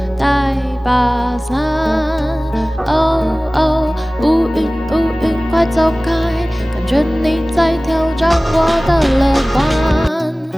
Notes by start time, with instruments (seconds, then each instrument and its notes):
Already playing: analog synth bass A#1, harpsichord F3 A#3 C#4 G#4, violin section G#4 C#5 A#5
2.78 analog synth bass A#1, harpsichord F#3 A#3 C#4, violin section F#4
2.83 harpsichord A#4
4.19 felt piano A#3
4.53 felt piano D#4
5.22 felt piano A#2
5.56 felt piano A#3, violin section C5
6.95 felt piano A#3
7.29 felt piano D#4
7.64 felt piano C#4
8.31 harpsichord F3 A#3 C#4, violin section G#4 C#5 A#5, kick, closed hi-hat, impact, darbuka tek
8.35 harpsichord G#4
8.53 closed hi-hat, darbuka tek
8.67 snare, closed hi-hat, darbuka tek
8.86 analog synth bass A#1, darbuka tek, darbuka dum
9.00 snare, closed hi-hat, darbuka tek
9.34 analog synth bass F1, harpsichord F3 A#3 C#4, snare, closed hi-hat, darbuka tek
9.39 harpsichord G#4
9.56 snare, darbuka tek, darbuka dum
9.70 analog synth bass A#1, felt piano A#3, closed hi-hat, darbuka tek
9.91 kick, darbuka tek
10.04 kick